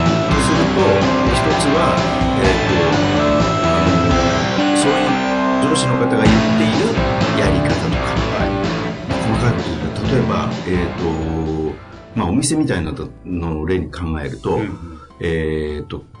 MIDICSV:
0, 0, Header, 1, 7, 480
1, 0, Start_track
1, 0, Tempo, 473934
1, 550, Time_signature, 4, 2, 24, 8
1, 14899, End_track
2, 0, Start_track
2, 0, Title_t, "Harmonica"
2, 0, Program_c, 0, 22
2, 0, Note_on_c, 0, 76, 103
2, 284, Note_off_c, 0, 76, 0
2, 313, Note_on_c, 0, 72, 94
2, 555, Note_on_c, 0, 73, 99
2, 570, Note_off_c, 0, 72, 0
2, 1033, Note_off_c, 0, 73, 0
2, 1061, Note_on_c, 0, 72, 80
2, 1967, Note_off_c, 0, 72, 0
2, 2489, Note_on_c, 0, 81, 127
2, 2971, Note_on_c, 0, 78, 105
2, 2987, Note_off_c, 0, 81, 0
2, 3204, Note_off_c, 0, 78, 0
2, 3224, Note_on_c, 0, 76, 127
2, 4426, Note_on_c, 0, 79, 104
2, 4442, Note_off_c, 0, 76, 0
2, 4675, Note_on_c, 0, 78, 92
2, 4690, Note_off_c, 0, 79, 0
2, 4898, Note_off_c, 0, 78, 0
2, 4922, Note_on_c, 0, 78, 95
2, 5146, Note_on_c, 0, 79, 101
2, 5162, Note_off_c, 0, 78, 0
2, 5400, Note_on_c, 0, 72, 83
2, 5416, Note_off_c, 0, 79, 0
2, 6104, Note_off_c, 0, 72, 0
2, 14899, End_track
3, 0, Start_track
3, 0, Title_t, "Overdriven electric guitar"
3, 0, Program_c, 1, 29
3, 66, Note_on_c, 1, 45, 66
3, 68, Note_on_c, 1, 52, 72
3, 260, Note_off_c, 1, 45, 0
3, 261, Note_off_c, 1, 52, 0
3, 292, Note_on_c, 1, 48, 100
3, 301, Note_on_c, 1, 55, 92
3, 309, Note_on_c, 1, 60, 97
3, 758, Note_off_c, 1, 55, 0
3, 770, Note_on_c, 1, 55, 94
3, 774, Note_off_c, 1, 48, 0
3, 776, Note_off_c, 1, 60, 0
3, 780, Note_on_c, 1, 62, 96
3, 793, Note_on_c, 1, 67, 109
3, 1013, Note_off_c, 1, 55, 0
3, 1018, Note_off_c, 1, 62, 0
3, 1024, Note_on_c, 1, 48, 89
3, 1025, Note_off_c, 1, 67, 0
3, 1042, Note_on_c, 1, 55, 90
3, 1047, Note_on_c, 1, 60, 102
3, 1258, Note_off_c, 1, 48, 0
3, 1266, Note_off_c, 1, 55, 0
3, 1270, Note_on_c, 1, 48, 96
3, 1272, Note_off_c, 1, 60, 0
3, 1278, Note_on_c, 1, 55, 99
3, 1285, Note_on_c, 1, 60, 110
3, 2446, Note_off_c, 1, 48, 0
3, 2450, Note_on_c, 1, 45, 99
3, 2451, Note_off_c, 1, 55, 0
3, 2455, Note_on_c, 1, 52, 103
3, 2465, Note_off_c, 1, 60, 0
3, 2469, Note_on_c, 1, 57, 112
3, 2695, Note_off_c, 1, 45, 0
3, 2698, Note_off_c, 1, 52, 0
3, 2705, Note_off_c, 1, 57, 0
3, 2705, Note_on_c, 1, 50, 100
3, 2718, Note_on_c, 1, 57, 100
3, 2721, Note_on_c, 1, 62, 114
3, 2932, Note_off_c, 1, 50, 0
3, 2935, Note_on_c, 1, 43, 87
3, 2944, Note_on_c, 1, 50, 100
3, 2949, Note_off_c, 1, 57, 0
3, 2951, Note_off_c, 1, 62, 0
3, 2963, Note_on_c, 1, 55, 109
3, 3171, Note_off_c, 1, 50, 0
3, 3179, Note_off_c, 1, 43, 0
3, 3183, Note_on_c, 1, 50, 93
3, 3188, Note_off_c, 1, 55, 0
3, 3192, Note_on_c, 1, 57, 101
3, 3203, Note_on_c, 1, 62, 111
3, 3423, Note_off_c, 1, 50, 0
3, 3427, Note_off_c, 1, 57, 0
3, 3433, Note_off_c, 1, 62, 0
3, 3436, Note_on_c, 1, 45, 67
3, 3440, Note_on_c, 1, 52, 81
3, 3629, Note_off_c, 1, 45, 0
3, 3631, Note_off_c, 1, 52, 0
3, 3673, Note_on_c, 1, 52, 91
3, 3685, Note_on_c, 1, 59, 98
3, 3691, Note_on_c, 1, 64, 95
3, 3906, Note_off_c, 1, 52, 0
3, 3912, Note_on_c, 1, 45, 65
3, 3914, Note_off_c, 1, 59, 0
3, 3918, Note_off_c, 1, 64, 0
3, 3918, Note_on_c, 1, 52, 70
3, 4108, Note_off_c, 1, 45, 0
3, 4111, Note_off_c, 1, 52, 0
3, 4148, Note_on_c, 1, 48, 92
3, 4163, Note_on_c, 1, 55, 94
3, 4165, Note_on_c, 1, 60, 93
3, 4618, Note_off_c, 1, 55, 0
3, 4628, Note_off_c, 1, 48, 0
3, 4630, Note_on_c, 1, 55, 93
3, 4633, Note_off_c, 1, 60, 0
3, 4637, Note_on_c, 1, 62, 96
3, 4653, Note_on_c, 1, 67, 103
3, 4869, Note_off_c, 1, 55, 0
3, 4872, Note_off_c, 1, 62, 0
3, 4873, Note_on_c, 1, 48, 80
3, 4880, Note_off_c, 1, 67, 0
3, 4890, Note_on_c, 1, 55, 100
3, 4902, Note_on_c, 1, 60, 93
3, 5111, Note_off_c, 1, 48, 0
3, 5119, Note_off_c, 1, 55, 0
3, 5125, Note_off_c, 1, 60, 0
3, 5128, Note_on_c, 1, 48, 81
3, 5146, Note_on_c, 1, 55, 98
3, 5151, Note_on_c, 1, 60, 92
3, 6321, Note_off_c, 1, 48, 0
3, 6330, Note_off_c, 1, 55, 0
3, 6332, Note_off_c, 1, 60, 0
3, 6335, Note_on_c, 1, 45, 99
3, 6348, Note_on_c, 1, 52, 105
3, 6354, Note_on_c, 1, 57, 111
3, 6804, Note_off_c, 1, 45, 0
3, 6810, Note_off_c, 1, 52, 0
3, 6813, Note_off_c, 1, 57, 0
3, 7045, Note_on_c, 1, 48, 95
3, 7057, Note_on_c, 1, 55, 103
3, 7070, Note_on_c, 1, 60, 93
3, 7279, Note_off_c, 1, 48, 0
3, 7285, Note_off_c, 1, 55, 0
3, 7290, Note_on_c, 1, 45, 92
3, 7291, Note_off_c, 1, 60, 0
3, 7307, Note_on_c, 1, 52, 90
3, 7315, Note_on_c, 1, 57, 104
3, 7521, Note_off_c, 1, 45, 0
3, 7525, Note_on_c, 1, 50, 102
3, 7527, Note_off_c, 1, 57, 0
3, 7530, Note_off_c, 1, 52, 0
3, 7540, Note_on_c, 1, 57, 89
3, 7549, Note_on_c, 1, 62, 109
3, 7759, Note_off_c, 1, 50, 0
3, 7766, Note_off_c, 1, 57, 0
3, 7771, Note_off_c, 1, 62, 0
3, 7778, Note_on_c, 1, 52, 84
3, 7782, Note_on_c, 1, 45, 60
3, 7965, Note_off_c, 1, 52, 0
3, 7967, Note_off_c, 1, 45, 0
3, 8018, Note_on_c, 1, 48, 89
3, 8028, Note_on_c, 1, 55, 101
3, 8033, Note_on_c, 1, 60, 109
3, 8246, Note_off_c, 1, 48, 0
3, 8251, Note_off_c, 1, 55, 0
3, 8253, Note_off_c, 1, 60, 0
3, 8258, Note_on_c, 1, 45, 113
3, 8270, Note_on_c, 1, 52, 104
3, 8283, Note_on_c, 1, 57, 120
3, 8486, Note_off_c, 1, 45, 0
3, 8489, Note_off_c, 1, 52, 0
3, 8493, Note_on_c, 1, 55, 88
3, 8497, Note_off_c, 1, 57, 0
3, 8501, Note_on_c, 1, 62, 118
3, 8513, Note_on_c, 1, 67, 97
3, 8723, Note_off_c, 1, 55, 0
3, 8727, Note_off_c, 1, 62, 0
3, 8734, Note_off_c, 1, 67, 0
3, 8738, Note_on_c, 1, 45, 93
3, 8745, Note_on_c, 1, 52, 103
3, 8750, Note_on_c, 1, 57, 115
3, 8966, Note_off_c, 1, 45, 0
3, 8969, Note_off_c, 1, 52, 0
3, 8972, Note_off_c, 1, 57, 0
3, 9208, Note_on_c, 1, 48, 96
3, 9222, Note_on_c, 1, 55, 100
3, 9229, Note_on_c, 1, 60, 115
3, 9441, Note_off_c, 1, 48, 0
3, 9448, Note_off_c, 1, 55, 0
3, 9451, Note_off_c, 1, 60, 0
3, 9451, Note_on_c, 1, 45, 88
3, 9464, Note_on_c, 1, 52, 100
3, 9472, Note_on_c, 1, 57, 94
3, 9682, Note_off_c, 1, 45, 0
3, 9689, Note_off_c, 1, 52, 0
3, 9693, Note_off_c, 1, 57, 0
3, 9936, Note_on_c, 1, 45, 72
3, 9937, Note_on_c, 1, 52, 75
3, 10124, Note_off_c, 1, 45, 0
3, 10124, Note_off_c, 1, 52, 0
3, 10150, Note_on_c, 1, 45, 110
3, 10165, Note_on_c, 1, 52, 113
3, 10174, Note_on_c, 1, 57, 110
3, 10629, Note_off_c, 1, 45, 0
3, 10638, Note_off_c, 1, 52, 0
3, 10643, Note_off_c, 1, 57, 0
3, 10877, Note_on_c, 1, 48, 107
3, 10891, Note_on_c, 1, 55, 109
3, 10902, Note_on_c, 1, 60, 109
3, 11101, Note_off_c, 1, 48, 0
3, 11105, Note_on_c, 1, 45, 106
3, 11116, Note_off_c, 1, 55, 0
3, 11120, Note_on_c, 1, 52, 96
3, 11123, Note_off_c, 1, 60, 0
3, 11128, Note_on_c, 1, 57, 110
3, 11348, Note_off_c, 1, 45, 0
3, 11350, Note_off_c, 1, 57, 0
3, 11354, Note_on_c, 1, 50, 91
3, 11356, Note_off_c, 1, 52, 0
3, 11362, Note_on_c, 1, 57, 103
3, 11372, Note_on_c, 1, 62, 98
3, 11583, Note_off_c, 1, 50, 0
3, 11584, Note_off_c, 1, 57, 0
3, 11587, Note_on_c, 1, 45, 72
3, 11588, Note_on_c, 1, 52, 74
3, 11601, Note_off_c, 1, 62, 0
3, 11788, Note_off_c, 1, 45, 0
3, 11789, Note_off_c, 1, 52, 0
3, 11816, Note_on_c, 1, 48, 96
3, 11827, Note_on_c, 1, 55, 97
3, 11837, Note_on_c, 1, 60, 108
3, 12063, Note_off_c, 1, 48, 0
3, 12068, Note_off_c, 1, 55, 0
3, 12068, Note_on_c, 1, 45, 101
3, 12073, Note_off_c, 1, 60, 0
3, 12085, Note_on_c, 1, 52, 117
3, 12090, Note_on_c, 1, 57, 103
3, 12283, Note_off_c, 1, 52, 0
3, 12287, Note_on_c, 1, 55, 98
3, 12298, Note_off_c, 1, 57, 0
3, 12302, Note_on_c, 1, 62, 101
3, 12306, Note_on_c, 1, 67, 112
3, 12308, Note_off_c, 1, 45, 0
3, 12538, Note_off_c, 1, 55, 0
3, 12539, Note_on_c, 1, 45, 92
3, 12545, Note_off_c, 1, 62, 0
3, 12547, Note_off_c, 1, 67, 0
3, 12551, Note_on_c, 1, 52, 106
3, 12562, Note_on_c, 1, 57, 106
3, 12775, Note_off_c, 1, 45, 0
3, 12789, Note_off_c, 1, 52, 0
3, 12795, Note_off_c, 1, 57, 0
3, 13005, Note_on_c, 1, 50, 94
3, 13021, Note_on_c, 1, 57, 101
3, 13029, Note_on_c, 1, 62, 100
3, 13491, Note_off_c, 1, 50, 0
3, 13495, Note_on_c, 1, 45, 97
3, 13501, Note_off_c, 1, 57, 0
3, 13505, Note_on_c, 1, 52, 99
3, 13506, Note_off_c, 1, 62, 0
3, 13514, Note_on_c, 1, 57, 111
3, 13978, Note_off_c, 1, 45, 0
3, 13983, Note_off_c, 1, 52, 0
3, 13988, Note_off_c, 1, 57, 0
3, 14899, End_track
4, 0, Start_track
4, 0, Title_t, "Picked electric bass"
4, 0, Program_c, 2, 34
4, 67, Note_on_c, 2, 33, 88
4, 292, Note_off_c, 2, 33, 0
4, 314, Note_on_c, 2, 36, 89
4, 759, Note_off_c, 2, 36, 0
4, 786, Note_on_c, 2, 43, 102
4, 1011, Note_off_c, 2, 43, 0
4, 1028, Note_on_c, 2, 36, 101
4, 1253, Note_off_c, 2, 36, 0
4, 1277, Note_on_c, 2, 36, 98
4, 2436, Note_off_c, 2, 36, 0
4, 2477, Note_on_c, 2, 33, 99
4, 2699, Note_off_c, 2, 33, 0
4, 2713, Note_on_c, 2, 38, 97
4, 2937, Note_off_c, 2, 38, 0
4, 2947, Note_on_c, 2, 31, 103
4, 3175, Note_off_c, 2, 31, 0
4, 3187, Note_on_c, 2, 38, 100
4, 3415, Note_off_c, 2, 38, 0
4, 3445, Note_on_c, 2, 33, 83
4, 3665, Note_off_c, 2, 33, 0
4, 3673, Note_on_c, 2, 40, 94
4, 3899, Note_off_c, 2, 40, 0
4, 3911, Note_on_c, 2, 33, 84
4, 4138, Note_off_c, 2, 33, 0
4, 4161, Note_on_c, 2, 36, 96
4, 4384, Note_off_c, 2, 36, 0
4, 6338, Note_on_c, 2, 33, 103
4, 6779, Note_off_c, 2, 33, 0
4, 7062, Note_on_c, 2, 36, 101
4, 7278, Note_off_c, 2, 36, 0
4, 7302, Note_on_c, 2, 33, 106
4, 7518, Note_off_c, 2, 33, 0
4, 7548, Note_on_c, 2, 38, 107
4, 7762, Note_off_c, 2, 38, 0
4, 7791, Note_on_c, 2, 33, 94
4, 8003, Note_off_c, 2, 33, 0
4, 8029, Note_on_c, 2, 36, 102
4, 8243, Note_off_c, 2, 36, 0
4, 8271, Note_on_c, 2, 33, 108
4, 8484, Note_off_c, 2, 33, 0
4, 8507, Note_on_c, 2, 43, 106
4, 8721, Note_off_c, 2, 43, 0
4, 8761, Note_on_c, 2, 33, 106
4, 8969, Note_off_c, 2, 33, 0
4, 9225, Note_on_c, 2, 36, 109
4, 9441, Note_off_c, 2, 36, 0
4, 9463, Note_on_c, 2, 33, 94
4, 9679, Note_off_c, 2, 33, 0
4, 9936, Note_on_c, 2, 33, 92
4, 10155, Note_off_c, 2, 33, 0
4, 10179, Note_on_c, 2, 33, 103
4, 10620, Note_off_c, 2, 33, 0
4, 10886, Note_on_c, 2, 36, 96
4, 11109, Note_off_c, 2, 36, 0
4, 11127, Note_on_c, 2, 33, 106
4, 11349, Note_off_c, 2, 33, 0
4, 11367, Note_on_c, 2, 38, 107
4, 11589, Note_off_c, 2, 38, 0
4, 11610, Note_on_c, 2, 33, 89
4, 11830, Note_off_c, 2, 33, 0
4, 11843, Note_on_c, 2, 36, 99
4, 12067, Note_off_c, 2, 36, 0
4, 12085, Note_on_c, 2, 33, 106
4, 12307, Note_off_c, 2, 33, 0
4, 12323, Note_on_c, 2, 43, 109
4, 12546, Note_off_c, 2, 43, 0
4, 12559, Note_on_c, 2, 33, 101
4, 12784, Note_off_c, 2, 33, 0
4, 13041, Note_on_c, 2, 38, 107
4, 13486, Note_off_c, 2, 38, 0
4, 13527, Note_on_c, 2, 33, 106
4, 13968, Note_off_c, 2, 33, 0
4, 14899, End_track
5, 0, Start_track
5, 0, Title_t, "Muted overdriven electric guitar strokes"
5, 6818, Note_on_c, 9, 29, 63
5, 6919, Note_off_c, 9, 29, 0
5, 8978, Note_on_c, 9, 29, 66
5, 9080, Note_off_c, 9, 29, 0
5, 10641, Note_on_c, 9, 29, 60
5, 10742, Note_off_c, 9, 29, 0
5, 12787, Note_on_c, 9, 29, 65
5, 12888, Note_off_c, 9, 29, 0
5, 14899, End_track
6, 0, Start_track
6, 0, Title_t, "Muted picked electric bass strokes"
6, 6804, Note_on_c, 9, 29, 45
6, 6905, Note_off_c, 9, 29, 0
6, 8999, Note_on_c, 9, 29, 42
6, 9101, Note_off_c, 9, 29, 0
6, 10652, Note_on_c, 9, 29, 45
6, 10753, Note_off_c, 9, 29, 0
6, 12804, Note_on_c, 9, 29, 44
6, 12905, Note_off_c, 9, 29, 0
6, 14899, End_track
7, 0, Start_track
7, 0, Title_t, "Drums"
7, 60, Note_on_c, 9, 38, 122
7, 63, Note_on_c, 9, 51, 105
7, 161, Note_off_c, 9, 38, 0
7, 164, Note_off_c, 9, 51, 0
7, 311, Note_on_c, 9, 49, 101
7, 316, Note_on_c, 9, 36, 112
7, 412, Note_off_c, 9, 49, 0
7, 417, Note_off_c, 9, 36, 0
7, 548, Note_on_c, 9, 38, 109
7, 649, Note_off_c, 9, 38, 0
7, 801, Note_on_c, 9, 51, 71
7, 902, Note_off_c, 9, 51, 0
7, 1027, Note_on_c, 9, 38, 115
7, 1030, Note_on_c, 9, 51, 98
7, 1129, Note_off_c, 9, 38, 0
7, 1132, Note_off_c, 9, 51, 0
7, 1280, Note_on_c, 9, 36, 109
7, 1282, Note_on_c, 9, 51, 73
7, 1382, Note_off_c, 9, 36, 0
7, 1383, Note_off_c, 9, 51, 0
7, 1522, Note_on_c, 9, 38, 116
7, 1525, Note_on_c, 9, 51, 104
7, 1623, Note_off_c, 9, 38, 0
7, 1626, Note_off_c, 9, 51, 0
7, 1765, Note_on_c, 9, 51, 77
7, 1866, Note_off_c, 9, 51, 0
7, 1998, Note_on_c, 9, 38, 121
7, 2001, Note_on_c, 9, 51, 106
7, 2099, Note_off_c, 9, 38, 0
7, 2102, Note_off_c, 9, 51, 0
7, 2237, Note_on_c, 9, 51, 80
7, 2240, Note_on_c, 9, 36, 84
7, 2338, Note_off_c, 9, 51, 0
7, 2341, Note_off_c, 9, 36, 0
7, 2473, Note_on_c, 9, 38, 119
7, 2476, Note_on_c, 9, 51, 113
7, 2480, Note_on_c, 9, 36, 112
7, 2574, Note_off_c, 9, 38, 0
7, 2577, Note_off_c, 9, 51, 0
7, 2581, Note_off_c, 9, 36, 0
7, 2724, Note_on_c, 9, 51, 78
7, 2825, Note_off_c, 9, 51, 0
7, 2963, Note_on_c, 9, 38, 123
7, 2966, Note_on_c, 9, 51, 111
7, 3064, Note_off_c, 9, 38, 0
7, 3067, Note_off_c, 9, 51, 0
7, 3207, Note_on_c, 9, 51, 76
7, 3308, Note_off_c, 9, 51, 0
7, 3324, Note_on_c, 9, 36, 81
7, 3425, Note_off_c, 9, 36, 0
7, 3443, Note_on_c, 9, 38, 108
7, 3444, Note_on_c, 9, 36, 108
7, 3446, Note_on_c, 9, 51, 99
7, 3544, Note_off_c, 9, 38, 0
7, 3545, Note_off_c, 9, 36, 0
7, 3547, Note_off_c, 9, 51, 0
7, 3682, Note_on_c, 9, 51, 78
7, 3783, Note_off_c, 9, 51, 0
7, 3918, Note_on_c, 9, 38, 113
7, 3921, Note_on_c, 9, 51, 102
7, 4019, Note_off_c, 9, 38, 0
7, 4022, Note_off_c, 9, 51, 0
7, 4161, Note_on_c, 9, 49, 107
7, 4163, Note_on_c, 9, 36, 120
7, 4262, Note_off_c, 9, 49, 0
7, 4264, Note_off_c, 9, 36, 0
7, 6332, Note_on_c, 9, 38, 125
7, 6335, Note_on_c, 9, 57, 127
7, 6338, Note_on_c, 9, 36, 120
7, 6434, Note_off_c, 9, 38, 0
7, 6437, Note_off_c, 9, 57, 0
7, 6439, Note_off_c, 9, 36, 0
7, 6818, Note_on_c, 9, 38, 111
7, 6821, Note_on_c, 9, 46, 77
7, 6919, Note_off_c, 9, 38, 0
7, 6922, Note_off_c, 9, 46, 0
7, 7062, Note_on_c, 9, 36, 106
7, 7163, Note_off_c, 9, 36, 0
7, 7301, Note_on_c, 9, 38, 127
7, 7305, Note_on_c, 9, 46, 65
7, 7403, Note_off_c, 9, 38, 0
7, 7406, Note_off_c, 9, 46, 0
7, 7548, Note_on_c, 9, 36, 117
7, 7649, Note_off_c, 9, 36, 0
7, 7795, Note_on_c, 9, 38, 126
7, 7798, Note_on_c, 9, 46, 71
7, 7896, Note_off_c, 9, 38, 0
7, 7899, Note_off_c, 9, 46, 0
7, 8029, Note_on_c, 9, 36, 118
7, 8130, Note_off_c, 9, 36, 0
7, 8270, Note_on_c, 9, 36, 125
7, 8274, Note_on_c, 9, 38, 121
7, 8277, Note_on_c, 9, 46, 66
7, 8371, Note_off_c, 9, 36, 0
7, 8376, Note_off_c, 9, 38, 0
7, 8379, Note_off_c, 9, 46, 0
7, 8510, Note_on_c, 9, 36, 108
7, 8611, Note_off_c, 9, 36, 0
7, 8749, Note_on_c, 9, 38, 127
7, 8752, Note_on_c, 9, 46, 70
7, 8850, Note_off_c, 9, 38, 0
7, 8853, Note_off_c, 9, 46, 0
7, 9224, Note_on_c, 9, 38, 121
7, 9227, Note_on_c, 9, 46, 66
7, 9325, Note_off_c, 9, 38, 0
7, 9328, Note_off_c, 9, 46, 0
7, 9464, Note_on_c, 9, 36, 122
7, 9565, Note_off_c, 9, 36, 0
7, 9707, Note_on_c, 9, 38, 127
7, 9711, Note_on_c, 9, 46, 74
7, 9809, Note_off_c, 9, 38, 0
7, 9812, Note_off_c, 9, 46, 0
7, 10179, Note_on_c, 9, 36, 114
7, 10179, Note_on_c, 9, 38, 127
7, 10182, Note_on_c, 9, 46, 70
7, 10280, Note_off_c, 9, 36, 0
7, 10281, Note_off_c, 9, 38, 0
7, 10284, Note_off_c, 9, 46, 0
7, 10648, Note_on_c, 9, 38, 116
7, 10651, Note_on_c, 9, 46, 72
7, 10749, Note_off_c, 9, 38, 0
7, 10752, Note_off_c, 9, 46, 0
7, 10889, Note_on_c, 9, 36, 114
7, 10990, Note_off_c, 9, 36, 0
7, 11123, Note_on_c, 9, 38, 127
7, 11126, Note_on_c, 9, 46, 69
7, 11224, Note_off_c, 9, 38, 0
7, 11227, Note_off_c, 9, 46, 0
7, 11367, Note_on_c, 9, 36, 109
7, 11469, Note_off_c, 9, 36, 0
7, 11607, Note_on_c, 9, 38, 122
7, 11610, Note_on_c, 9, 46, 77
7, 11708, Note_off_c, 9, 38, 0
7, 11711, Note_off_c, 9, 46, 0
7, 11844, Note_on_c, 9, 36, 117
7, 11946, Note_off_c, 9, 36, 0
7, 12077, Note_on_c, 9, 38, 123
7, 12080, Note_on_c, 9, 46, 69
7, 12086, Note_on_c, 9, 36, 117
7, 12178, Note_off_c, 9, 38, 0
7, 12181, Note_off_c, 9, 46, 0
7, 12187, Note_off_c, 9, 36, 0
7, 12326, Note_on_c, 9, 36, 117
7, 12427, Note_off_c, 9, 36, 0
7, 12563, Note_on_c, 9, 38, 123
7, 12566, Note_on_c, 9, 46, 67
7, 12665, Note_off_c, 9, 38, 0
7, 12668, Note_off_c, 9, 46, 0
7, 13048, Note_on_c, 9, 38, 69
7, 13149, Note_off_c, 9, 38, 0
7, 13157, Note_on_c, 9, 38, 60
7, 13258, Note_off_c, 9, 38, 0
7, 13412, Note_on_c, 9, 48, 80
7, 13513, Note_off_c, 9, 48, 0
7, 13530, Note_on_c, 9, 47, 103
7, 13631, Note_off_c, 9, 47, 0
7, 13767, Note_on_c, 9, 43, 111
7, 13868, Note_off_c, 9, 43, 0
7, 13899, Note_on_c, 9, 43, 102
7, 14000, Note_off_c, 9, 43, 0
7, 14899, End_track
0, 0, End_of_file